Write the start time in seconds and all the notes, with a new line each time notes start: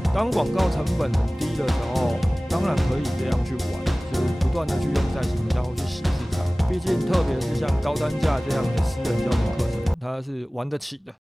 Already playing: C4 C5
0.05 A#1, kick, closed hi-hat, cabasa
0.19 closed hi-hat, cabasa
0.31 A#2 C#3 G#3 A#3 C4 F4 A#4, open hi-hat, cabasa
0.46 A#4, muted slap bass stroke, closed hi-hat, cabasa
0.59 A#1, kick, snare, closed hi-hat, high conga, cabasa
0.74 closed hi-hat, cabasa
0.87 A#2, kick, open hi-hat, cabasa
0.99 closed hi-hat, low conga, cabasa
1.14 A#1, kick, closed hi-hat, cabasa
1.28 closed hi-hat, cabasa
1.41 A#2, open hi-hat, high conga, cabasa
1.55 muted slap bass stroke, closed hi-hat, cabasa
1.68 A#1, kick, snare, closed hi-hat, cabasa
1.82 snare, closed hi-hat, cabasa
1.95 F2 D#3 F#3 A3 C4 F4, open hi-hat, high conga, cabasa
2.09 closed hi-hat, low conga, cabasa
2.23 F1, kick, closed hi-hat, cabasa
2.37 closed hi-hat, cabasa
2.49 F2 D#3 F#3 A3 C4 F4, open hi-hat, cabasa
2.63 closed hi-hat, cabasa
2.64 cabasa
2.77 F1, kick, snare, closed hi-hat, high conga, cabasa
2.92 closed hi-hat, cabasa
3.04 F2, open hi-hat, cabasa
3.19 closed hi-hat, low conga, cabasa
3.32 F1, kick, closed hi-hat, cabasa
3.46 closed hi-hat, cabasa
3.59 F2, open hi-hat, cabasa
3.73 muted slap bass stroke, closed hi-hat, cabasa
3.86 F1, kick, snare, closed hi-hat, cabasa
4.01 closed hi-hat, cabasa
4.13 F2 D#3 F#3 A3 C4 F4, open hi-hat, cabasa
4.28 closed hi-hat, high conga, low conga, cabasa
4.41 F1, kick, closed hi-hat, cabasa
4.55 closed hi-hat, cabasa
4.67 F2 D#3 F#3 A3 C4 F4, open hi-hat, cabasa
4.82 muted slap bass stroke, closed hi-hat, cabasa
4.95 F1, kick, snare, closed hi-hat, high conga, cabasa
5.10 closed hi-hat, cabasa
5.23 F2, kick, open hi-hat, cabasa
5.36 closed hi-hat, low conga, cabasa
5.50 F1, kick, closed hi-hat, cabasa
5.64 closed hi-hat, cabasa
5.76 F2, open hi-hat, high conga, cabasa
5.78 cabasa
5.91 muted slap bass stroke, closed hi-hat, cabasa
6.05 F1, kick, snare, closed hi-hat, cabasa
6.19 snare, closed hi-hat, cabasa
6.32 F2, open hi-hat, high conga, cabasa
6.45 closed hi-hat, low conga, cabasa
6.59 A#1 C4 C5, kick, closed hi-hat, cabasa
6.74 closed hi-hat, cabasa
6.86 A#2 C#3 G#3 A#3 C4 F4 G#4, open hi-hat, cabasa
7.00 closed hi-hat, cabasa
7.14 A#1, kick, snare, closed hi-hat, high conga, cabasa
7.28 A#4, closed hi-hat, cabasa
7.41 A#2 A#4, open hi-hat, cabasa
7.54 closed hi-hat, low conga, cabasa
7.68 A#1 G#4, kick, closed hi-hat, cabasa
7.83 closed hi-hat, cabasa
7.95 A#2, open hi-hat, cabasa
8.09 muted slap bass stroke, closed hi-hat, cabasa
8.23 A#1, kick, snare, closed hi-hat, cabasa
8.37 closed hi-hat, cabasa
8.49 A#2 C#3 G#3 A#3 C4 F4, open hi-hat, cabasa
8.63 closed hi-hat, high conga, low conga, cabasa
8.77 A#1, kick, closed hi-hat, cabasa
8.92 closed hi-hat, cabasa
9.04 A#2 C#3 G#3 A#3 C4 F4, open hi-hat, cabasa
9.18 muted slap bass stroke, closed hi-hat, cabasa
9.32 A#1, kick, snare, closed hi-hat, high conga, cabasa
9.46 C#5, closed hi-hat, cabasa
9.59 A#2 A#4, kick, open hi-hat, cabasa
9.73 A#4, closed hi-hat, low conga, cabasa
9.86 A#1, kick, closed hi-hat, cabasa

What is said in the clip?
当广告成本很低的时候。当然可以这样去玩，就是不断的去用在行销去洗市场。毕竟，特别是像高单价这样的私人教练课程，它是玩得起的。